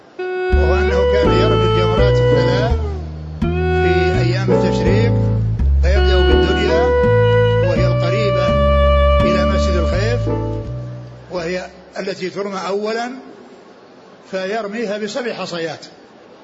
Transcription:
0.19 0.91 F#4 medium
0.52 1.21 D2 medium
0.90 1.28 B4 loud
1.23 1.93 A1 medium
1.23 1.52 E3 medium
1.23 1.52 B3 medium
1.23 1.53 D4 medium
1.23 1.53 F#4 medium
1.23 1.98 A4 medium
1.97 2.66 B1 medium
1.97 3.02 B4 loud
2.31 2.60 D3 medium
2.31 2.61 B3 medium
2.31 2.61 C#4 medium
2.31 2.62 A4 medium
2.70 3.38 D#2 medium
3.42 4.10 E2 loud
3.42 4.47 F#4 loud
4.14 4.82 B1 medium
4.48 4.57 F#3 medium
4.48 4.84 B3 medium
4.48 4.85 C#4 medium
4.48 4.86 A4 medium
4.55 4.83 G3 medium
4.84 5.55 A1 medium
4.84 5.30 G3 medium
4.84 5.31 B3 medium
4.84 5.32 C#4 medium
4.84 5.32 A4 medium
5.59 6.27 C#2 medium
5.96 6.70 F#4 medium
6.29 7.00 D2 loud
6.29 6.84 E3 medium
6.29 6.85 B3 medium
6.29 6.85 D4 medium
6.29 6.86 F#4 medium
6.69 7.65 B4 loud
7.03 7.72 A1 medium
7.63 7.76 C#5 medium
7.76 8.44 B1 medium
7.76 11.34 D5 loud
8.48 9.16 C#2 medium
9.20 9.88 D2 loud
9.92 10.61 A1 medium
10.27 10.55 E3 medium
10.27 10.56 B3 medium
10.27 10.57 D4 medium
10.27 10.57 A4 medium
10.65 11.33 B1 medium
11.35 12.05 C#2 medium
11.35 11.64 E3 medium
11.35 11.64 B3 medium
11.35 11.65 D4 medium
11.35 11.66 F#4 medium

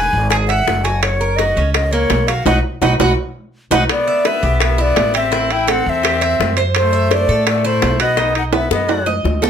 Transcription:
0.00 0.30 B4 medium
0.00 0.29 G#5 loud
0.13 0.63 G#1 medium
0.30 0.49 G#4 medium
0.30 0.36 G#5 loud
0.30 high bongo medium
0.30 high timbale loud
0.48 0.84 E5 medium
0.48 0.86 F#5 loud
0.48 high bongo soft
0.48 high timbale medium
0.67 1.51 F#1 medium
0.67 high bongo medium
0.67 low bongo medium
0.84 1.20 F#4 medium
0.84 1.04 G#5 medium
0.84 high bongo soft
0.84 high timbale medium
1.03 1.38 C#5 medium
1.03 high bongo medium
1.03 high timbale medium
1.21 1.38 A#4 medium
1.36 1.56 F#4 medium
1.36 1.74 D#5 medium
1.36 high bongo medium
1.36 high timbale medium
1.56 2.07 C#2 medium
1.56 1.92 C#4 medium
1.74 1.93 D#5 medium
1.74 high bongo medium
1.74 high timbale medium
1.91 2.27 A#3 medium
1.91 2.29 C#5 medium
2.10 2.44 B1 medium
2.10 high bongo medium
2.10 low bongo medium
2.10 high timbale medium
2.10 low timbale medium
2.28 2.45 F#4 medium
2.28 2.46 F5 medium
2.28 high timbale medium
2.45 2.59 B1 medium
2.45 2.58 D#4 medium
2.45 2.58 F#4 medium
2.45 2.58 B4 medium
2.45 2.58 F#5 medium
2.45 low bongo loud
2.45 high timbale loud
2.82 2.95 B1 loud
2.82 2.94 D#4 medium
2.82 2.94 F#4 medium
2.82 2.94 B4 medium
2.82 2.93 F#5 loud
2.82 low bongo medium
2.82 high timbale medium
3.00 3.13 B1 medium
3.00 3.12 D#4 medium
3.00 3.12 F#4 loud
3.00 3.12 B4 medium
3.00 3.12 F#5 medium
3.00 low bongo loud
3.00 high timbale medium
3.71 3.84 B1 medium
3.71 3.83 D#4 loud
3.71 3.83 F#4 medium
3.71 3.83 B4 loud
3.71 3.84 F#5 medium
3.71 low bongo medium
3.71 high timbale medium
3.89 4.27 B3 medium
3.89 4.29 D5 loud
3.89 high bongo medium
3.89 high timbale medium
4.08 4.25 E5 medium
4.25 4.62 B3 medium
4.25 4.42 B4 medium
4.25 4.62 E5 loud
4.25 high bongo medium
4.25 high timbale medium
4.43 4.93 B1 medium
4.43 4.78 G4 medium
4.60 4.81 B3 medium
4.60 4.83 E5 medium
4.60 high bongo medium
4.60 high timbale loud
4.78 5.16 B3 medium
4.78 5.13 E4 medium
4.78 5.16 D5 loud
4.96 5.80 A1 medium
4.96 high bongo medium
4.96 low bongo medium
4.96 high timbale medium
4.96 low timbale medium
5.14 5.54 C4 medium
5.14 5.32 G4 medium
5.14 5.53 E5 medium
5.14 high timbale medium
5.32 5.67 E4 medium
5.32 high bongo medium
5.51 5.71 E4 medium
5.51 5.72 G5 medium
5.51 high bongo soft
5.51 high timbale medium
5.67 5.88 C4 medium
5.67 6.02 A4 medium
5.67 5.91 F#5 loud
5.67 high bongo medium
5.67 high timbale loud
5.86 6.36 E2 loud
5.86 6.58 C4 loud
5.86 6.59 E5 loud
6.03 6.21 G4 medium
6.03 high bongo medium
6.03 high timbale loud
6.21 6.56 E5 medium
6.21 high bongo soft
6.21 high timbale medium
6.40 7.23 F#2 medium
6.40 high bongo medium
6.40 low bongo medium
6.57 6.92 C5 medium
6.57 high bongo soft
6.57 high timbale medium
6.75 7.13 A3 medium
6.75 7.14 C5 loud
6.75 high bongo medium
6.75 high timbale medium
6.93 7.10 E5 medium
7.11 7.47 A3 medium
7.11 7.28 C5 medium
7.11 7.47 D5 loud
7.11 high bongo medium
7.11 high timbale medium
7.28 7.78 A2 loud
7.28 7.63 A4 medium
7.47 7.65 A3 medium
7.47 7.67 D5 medium
7.47 high bongo medium
7.47 high timbale medium
7.64 8.01 A3 medium
7.64 7.99 E4 medium
7.64 8.01 C5 medium
7.82 8.66 B1 medium
7.82 high bongo medium
7.82 low bongo medium
7.82 high timbale medium
7.82 low timbale medium
8.00 8.34 B3 medium
8.00 8.17 F#4 medium
8.00 8.34 D#5 medium
8.00 high timbale medium
8.17 8.52 D#4 medium
8.17 high bongo medium
8.35 8.43 D#4 medium
8.35 8.44 F#5 medium
8.35 high bongo soft
8.35 high timbale medium
8.53 8.70 B3 medium
8.53 8.88 B4 medium
8.53 8.71 E5 medium
8.53 high bongo medium
8.53 high timbale medium
8.70 9.21 F#2 medium
8.70 9.12 B3 medium
8.70 9.14 D#5 medium
8.70 high bongo medium
8.89 9.06 F#4 medium
8.89 high timbale medium
9.06 9.41 D#5 medium
9.06 low bongo medium
9.24 9.49 D2 medium
9.24 low bongo medium
9.42 9.49 A4 medium
9.42 low bongo medium
9.42 low timbale medium

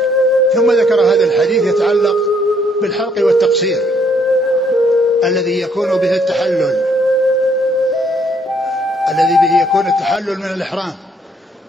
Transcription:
0.00 0.58 C5 medium
0.56 1.62 A#4 medium
1.61 2.96 G#4 medium
3.19 3.52 A#4 medium
3.68 4.74 C5 medium
4.73 5.26 A#4 medium
5.80 6.33 C#5 medium
6.32 7.95 C5 medium
7.93 8.47 E5 medium
8.47 10.02 G5 medium
10.04 10.16 F5 medium

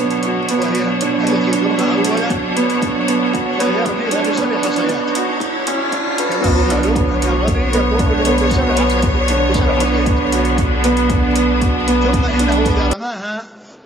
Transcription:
0.00 6.40 B2 medium
0.00 6.40 F#3 medium
0.00 0.50 B3 medium
0.00 1.02 D4 medium
0.00 6.40 D4 medium
0.00 0.25 F#4 medium
0.00 6.40 C#5 medium
0.00 riser medium
0.10 closed hi-hat soft
0.23 0.39 F#4 medium
0.23 closed hi-hat soft
0.49 0.75 B3 medium
0.49 closed hi-hat medium
0.62 closed hi-hat soft
0.75 closed hi-hat soft
1.01 1.26 D4 medium
1.01 closed hi-hat medium
1.27 1.52 B3 medium
1.27 closed hi-hat soft
1.53 1.78 D4 medium
1.53 closed hi-hat medium
1.79 1.94 B3 medium
1.79 closed hi-hat soft
2.04 2.29 F#4 medium
2.04 closed hi-hat medium
2.17 closed hi-hat soft
2.30 kick loud
2.30 closed hi-hat soft
2.56 2.81 B3 medium
2.56 closed hi-hat medium
2.70 closed hi-hat soft
2.82 2.97 D4 medium
2.82 kick loud
2.82 closed hi-hat soft
3.08 3.23 B3 medium
3.08 closed hi-hat medium
3.33 3.49 F#4 medium
3.33 kick loud
3.33 closed hi-hat soft
3.60 3.85 B3 medium
3.60 closed hi-hat medium
3.85 kick loud
3.85 closed hi-hat soft
4.11 4.37 D4 medium
4.11 closed hi-hat medium
4.25 closed hi-hat soft
4.37 4.62 B3 medium
4.37 kick loud
4.37 closed hi-hat soft
4.63 4.88 D4 medium
4.63 closed hi-hat medium
4.76 closed hi-hat soft
4.89 5.04 B3 medium
4.89 kick loud
4.89 closed hi-hat soft
5.15 5.40 F#4 medium
5.15 closed hi-hat medium
5.40 kick loud
5.40 closed hi-hat soft
5.67 5.92 C#4 medium
5.67 closed hi-hat medium
5.92 6.18 D4 medium
5.92 kick loud
5.92 closed hi-hat soft
6.18 6.44 B4 medium
6.18 closed hi-hat medium
6.32 closed hi-hat soft
6.44 12.93 B1 medium
6.44 12.93 D3 medium
6.44 12.93 B3 medium
6.44 6.69 B3 medium
6.44 10.55 C#5 medium
6.44 kick loud
6.44 closed hi-hat soft
6.44 crash loud
6.44 sub drop medium
6.70 6.95 D4 medium
6.70 closed hi-hat medium
6.83 closed hi-hat soft
6.96 7.12 B3 medium
6.96 kick loud
6.96 closed hi-hat soft
7.22 7.47 F#4 medium
7.22 closed hi-hat medium
7.47 kick loud
7.47 closed hi-hat soft
7.73 7.99 B3 loud
7.73 closed hi-hat medium
7.99 8.15 D4 medium
7.99 kick loud
7.99 closed hi-hat soft
8.25 8.40 B3 medium
8.25 closed hi-hat medium
8.38 closed hi-hat soft
8.51 8.67 F#4 medium
8.51 kick loud
8.51 closed hi-hat soft
8.77 9.02 B3 loud
8.77 closed hi-hat medium
8.90 closed hi-hat soft
9.02 kick loud
9.02 closed hi-hat soft
9.28 9.54 D4 medium
9.28 closed hi-hat medium
9.54 9.80 B3 medium
9.54 kick loud
9.54 closed hi-hat soft
9.80 10.06 D4 medium
9.80 closed hi-hat medium
10.06 10.22 B3 medium
10.06 kick loud
10.06 closed hi-hat soft
10.32 10.57 F#4 medium
10.32 closed hi-hat medium
10.45 closed hi-hat soft
10.58 12.93 D4 medium
10.58 kick loud
10.58 closed hi-hat soft
10.84 11.09 B3 loud
10.84 closed hi-hat medium
10.97 closed hi-hat soft
11.10 11.25 D4 medium
11.10 kick loud
11.10 closed hi-hat soft
11.36 11.51 B3 medium
11.36 closed hi-hat medium
11.61 11.76 F#4 medium
11.61 kick loud
11.61 closed hi-hat soft
11.87 12.12 B3 medium
11.87 closed hi-hat medium
12.13 kick loud
12.13 closed hi-hat soft
12.39 12.64 D4 medium
12.39 closed hi-hat medium
12.52 closed hi-hat soft
12.65 12.90 B3 medium
12.65 kick loud
12.65 closed hi-hat soft

